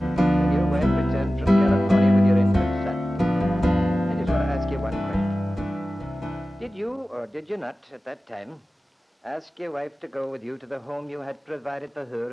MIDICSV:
0, 0, Header, 1, 3, 480
1, 0, Start_track
1, 0, Key_signature, 0, "major"
1, 0, Tempo, 431965
1, 907, Time_signature, 4, 2, 24, 8
1, 11080, End_track
2, 0, Start_track
2, 0, Title_t, "Nylon-string guitar"
2, 0, Program_c, 0, 24
2, 0, Note_on_c, 0, 50, 51
2, 0, Note_on_c, 0, 53, 54
2, 0, Note_on_c, 0, 59, 54
2, 0, Note_on_c, 0, 62, 58
2, 152, Note_off_c, 0, 53, 0
2, 153, Note_off_c, 0, 59, 0
2, 155, Note_off_c, 0, 62, 0
2, 196, Note_on_c, 0, 53, 66
2, 200, Note_on_c, 0, 59, 60
2, 202, Note_on_c, 0, 62, 64
2, 873, Note_off_c, 0, 53, 0
2, 875, Note_off_c, 0, 59, 0
2, 875, Note_off_c, 0, 62, 0
2, 883, Note_off_c, 0, 50, 0
2, 905, Note_on_c, 0, 48, 44
2, 910, Note_on_c, 0, 55, 46
2, 911, Note_on_c, 0, 59, 51
2, 919, Note_on_c, 0, 64, 53
2, 1384, Note_off_c, 0, 55, 0
2, 1386, Note_off_c, 0, 59, 0
2, 1390, Note_off_c, 0, 64, 0
2, 1631, Note_on_c, 0, 55, 63
2, 1636, Note_on_c, 0, 59, 61
2, 1641, Note_on_c, 0, 64, 70
2, 1842, Note_off_c, 0, 48, 0
2, 1868, Note_on_c, 0, 43, 51
2, 2070, Note_off_c, 0, 55, 0
2, 2073, Note_off_c, 0, 59, 0
2, 2073, Note_off_c, 0, 64, 0
2, 2109, Note_on_c, 0, 55, 61
2, 2114, Note_on_c, 0, 59, 65
2, 2120, Note_on_c, 0, 64, 69
2, 2789, Note_off_c, 0, 55, 0
2, 2791, Note_off_c, 0, 59, 0
2, 2794, Note_off_c, 0, 64, 0
2, 2803, Note_off_c, 0, 43, 0
2, 2824, Note_on_c, 0, 50, 48
2, 2824, Note_on_c, 0, 57, 52
2, 2829, Note_on_c, 0, 60, 50
2, 2834, Note_on_c, 0, 65, 52
2, 3505, Note_off_c, 0, 57, 0
2, 3509, Note_off_c, 0, 60, 0
2, 3511, Note_off_c, 0, 65, 0
2, 3548, Note_on_c, 0, 53, 50
2, 3555, Note_on_c, 0, 59, 55
2, 3558, Note_on_c, 0, 62, 64
2, 3761, Note_off_c, 0, 50, 0
2, 3782, Note_on_c, 0, 43, 49
2, 3989, Note_off_c, 0, 53, 0
2, 3991, Note_off_c, 0, 59, 0
2, 3993, Note_off_c, 0, 62, 0
2, 4030, Note_on_c, 0, 53, 58
2, 4036, Note_on_c, 0, 59, 58
2, 4037, Note_on_c, 0, 62, 72
2, 4709, Note_off_c, 0, 53, 0
2, 4710, Note_off_c, 0, 59, 0
2, 4712, Note_off_c, 0, 62, 0
2, 4719, Note_off_c, 0, 43, 0
2, 4746, Note_on_c, 0, 48, 45
2, 4750, Note_on_c, 0, 52, 43
2, 4752, Note_on_c, 0, 57, 40
2, 4757, Note_on_c, 0, 62, 52
2, 5428, Note_off_c, 0, 52, 0
2, 5430, Note_off_c, 0, 57, 0
2, 5433, Note_off_c, 0, 62, 0
2, 5464, Note_on_c, 0, 52, 53
2, 5471, Note_on_c, 0, 57, 49
2, 5473, Note_on_c, 0, 62, 50
2, 5681, Note_off_c, 0, 48, 0
2, 5701, Note_on_c, 0, 43, 48
2, 6146, Note_off_c, 0, 52, 0
2, 6148, Note_off_c, 0, 57, 0
2, 6150, Note_off_c, 0, 62, 0
2, 6185, Note_on_c, 0, 52, 51
2, 6190, Note_on_c, 0, 57, 54
2, 6198, Note_on_c, 0, 62, 57
2, 6639, Note_off_c, 0, 43, 0
2, 6671, Note_on_c, 0, 48, 47
2, 6867, Note_off_c, 0, 52, 0
2, 6869, Note_off_c, 0, 57, 0
2, 6873, Note_off_c, 0, 62, 0
2, 6909, Note_on_c, 0, 52, 54
2, 6916, Note_on_c, 0, 57, 54
2, 6920, Note_on_c, 0, 62, 56
2, 7589, Note_off_c, 0, 52, 0
2, 7592, Note_off_c, 0, 57, 0
2, 7594, Note_off_c, 0, 62, 0
2, 7604, Note_off_c, 0, 48, 0
2, 7635, Note_on_c, 0, 43, 51
2, 7642, Note_on_c, 0, 52, 44
2, 7642, Note_on_c, 0, 57, 44
2, 7646, Note_on_c, 0, 62, 54
2, 8277, Note_off_c, 0, 52, 0
2, 8279, Note_off_c, 0, 57, 0
2, 8281, Note_off_c, 0, 62, 0
2, 8568, Note_off_c, 0, 43, 0
2, 11080, End_track
3, 0, Start_track
3, 0, Title_t, "Upright bass"
3, 0, Program_c, 1, 32
3, 0, Note_on_c, 1, 38, 86
3, 169, Note_off_c, 1, 38, 0
3, 178, Note_on_c, 1, 38, 93
3, 857, Note_off_c, 1, 38, 0
3, 899, Note_on_c, 1, 36, 95
3, 1578, Note_off_c, 1, 36, 0
3, 1619, Note_on_c, 1, 43, 84
3, 1845, Note_off_c, 1, 43, 0
3, 1860, Note_on_c, 1, 43, 77
3, 2086, Note_off_c, 1, 43, 0
3, 2099, Note_on_c, 1, 43, 91
3, 2778, Note_off_c, 1, 43, 0
3, 2824, Note_on_c, 1, 38, 82
3, 3500, Note_off_c, 1, 38, 0
3, 3543, Note_on_c, 1, 33, 79
3, 3767, Note_off_c, 1, 33, 0
3, 3786, Note_on_c, 1, 31, 85
3, 4009, Note_off_c, 1, 31, 0
3, 4025, Note_on_c, 1, 38, 89
3, 4700, Note_off_c, 1, 38, 0
3, 4745, Note_on_c, 1, 36, 83
3, 5420, Note_off_c, 1, 36, 0
3, 5471, Note_on_c, 1, 43, 80
3, 5691, Note_off_c, 1, 43, 0
3, 5710, Note_on_c, 1, 43, 77
3, 6154, Note_off_c, 1, 43, 0
3, 6197, Note_on_c, 1, 43, 80
3, 6638, Note_off_c, 1, 43, 0
3, 6666, Note_on_c, 1, 36, 87
3, 7341, Note_off_c, 1, 36, 0
3, 7392, Note_on_c, 1, 43, 73
3, 7612, Note_off_c, 1, 43, 0
3, 8116, Note_on_c, 1, 43, 71
3, 8557, Note_off_c, 1, 43, 0
3, 11080, End_track
0, 0, End_of_file